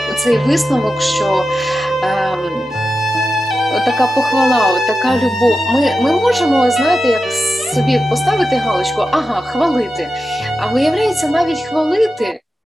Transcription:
0.00 0.30 D2 soft
0.00 0.70 E4 soft
0.00 2.32 A4 soft
0.00 1.08 C5 soft
0.00 0.33 D5 soft
0.00 1.47 D5 soft
0.00 0.63 E5 soft
0.31 2.76 D2 soft
0.31 2.72 C5 medium
0.71 3.13 E4 soft
1.09 1.89 C5 soft
1.49 3.90 D5 soft
1.90 2.77 C5 soft
2.33 5.10 A4 soft
2.73 5.09 A2 soft
2.73 3.52 A5 medium
3.14 5.46 E4 soft
3.51 4.29 B4 soft
3.51 3.91 G5 medium
3.89 6.31 D5 soft
3.89 5.08 A5 medium
4.30 5.10 B4 soft
4.68 7.24 G4 soft
5.07 7.76 G2 soft
5.07 5.90 A#5 medium
5.47 7.75 E4 soft
5.89 6.76 A#4 soft
5.89 6.31 G5 medium
6.32 9.05 D5 soft
6.32 6.77 F#5 medium
6.76 7.75 A#4 soft
6.76 7.24 E5 soft
7.23 7.76 G4 soft
7.23 7.73 D5 soft
7.72 11.62 D2 soft
7.72 9.08 G5 medium
8.18 10.82 D4 soft
8.63 9.50 B4 soft
9.07 11.72 D5 soft
9.07 12.32 F#5 soft
9.51 11.26 B4 soft
9.95 12.32 A4 soft
10.39 12.32 A2 soft
10.83 12.32 D4 soft
11.27 12.17 B4 soft
11.73 12.32 D5 soft
12.18 12.32 B4 soft

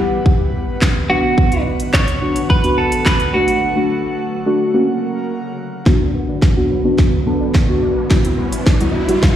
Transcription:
0.00 1.08 E3 medium
0.00 0.74 G3 medium
0.00 1.08 G3 medium
0.00 3.30 B3 medium
0.00 0.74 E4 medium
0.00 0.50 G4 medium
0.00 3.30 B4 medium
0.00 0.75 F#5 loud
0.00 5.82 F#5 medium
0.26 kick loud
0.82 kick loud
0.82 snare medium
0.82 clap loud
1.09 4.71 D3 medium
1.09 3.32 F#3 medium
1.09 1.99 B3 medium
1.09 1.99 D4 medium
1.09 1.62 F#4 loud
1.09 2.00 F#4 medium
1.38 kick loud
1.52 closed hi-hat soft
1.80 closed hi-hat medium
1.94 2.49 C#5 loud
1.94 kick loud
1.94 snare medium
1.94 clap loud
2.08 closed hi-hat soft
2.22 2.51 B3 medium
2.22 2.51 D4 medium
2.22 2.51 F#4 medium
2.36 closed hi-hat medium
2.50 2.76 B4 loud
2.50 kick loud
2.64 3.31 B3 medium
2.64 3.31 D4 medium
2.64 3.31 F#4 medium
2.64 closed hi-hat soft
2.78 3.07 A4 medium
2.92 closed hi-hat medium
3.06 3.35 B4 medium
3.06 kick loud
3.06 snare medium
3.06 clap loud
3.20 closed hi-hat soft
3.34 4.73 F#3 medium
3.34 3.67 A3 medium
3.34 4.73 A3 medium
3.34 3.68 D4 medium
3.34 4.98 F#4 medium
3.34 3.68 F#4 medium
3.34 4.73 A4 medium
3.48 closed hi-hat medium
3.76 4.24 A3 medium
3.76 4.24 D4 medium
3.76 4.24 F#4 medium
4.46 4.74 A3 medium
4.46 4.74 D4 medium
4.46 4.73 F#4 loud
4.74 5.85 C#3 medium
4.74 5.85 F#3 medium
4.74 5.64 A#3 loud
4.74 5.85 A#3 medium
4.74 5.64 C#4 medium
4.74 5.64 F#4 loud
4.74 5.85 A#4 medium
5.86 5.99 B2 medium
5.86 8.08 D3 medium
5.86 8.08 F#3 medium
5.86 6.34 B3 medium
5.86 9.36 B3 medium
5.86 6.34 D4 medium
5.86 9.36 F#4 medium
5.86 6.34 F#4 loud
5.86 9.36 B4 medium
5.86 kick loud
5.86 snare soft
5.86 riser medium
6.00 6.13 D4 medium
6.14 6.27 B3 medium
6.28 6.41 D4 medium
6.42 6.55 F#4 medium
6.42 kick loud
6.42 snare medium
6.56 6.75 B3 medium
6.56 6.76 D4 medium
6.56 6.69 F#4 medium
6.56 6.76 F#4 loud
6.70 6.83 F#3 medium
6.84 6.97 B2 medium
6.84 7.13 B3 medium
6.84 7.13 D4 medium
6.84 7.13 F#4 medium
6.98 7.11 B2 medium
6.98 kick loud
6.98 snare medium
7.26 7.55 B3 medium
7.26 7.39 B3 medium
7.26 7.55 D4 medium
7.26 7.55 A4 loud
7.40 7.53 D4 medium
7.54 7.67 F#4 medium
7.54 kick loud
7.54 snare medium
7.68 7.97 B3 medium
7.68 7.97 D4 medium
7.68 7.81 F#4 medium
7.68 7.98 F#4 loud
7.83 7.95 D4 medium
7.97 8.09 D4 medium
8.10 8.23 E3 loud
8.10 9.36 E3 medium
8.10 8.59 G3 medium
8.10 9.36 G3 medium
8.10 8.59 E4 medium
8.10 8.59 F#4 loud
8.10 kick loud
8.10 snare medium
8.25 8.37 E4 medium
8.25 closed hi-hat medium
8.39 8.51 B3 medium
8.52 8.65 E4 medium
8.52 closed hi-hat medium
8.67 8.79 F#4 loud
8.67 kick loud
8.67 snare medium
8.80 9.00 G3 medium
8.80 9.00 E4 medium
8.80 8.93 F#4 medium
8.80 9.00 F#4 loud
8.80 closed hi-hat medium
8.95 9.08 G3 medium
9.08 9.22 E3 medium
9.08 9.36 G3 medium
9.08 9.36 E4 medium
9.08 9.36 F#4 medium
9.08 closed hi-hat medium
9.23 9.36 E3 medium
9.23 kick loud
9.23 snare medium

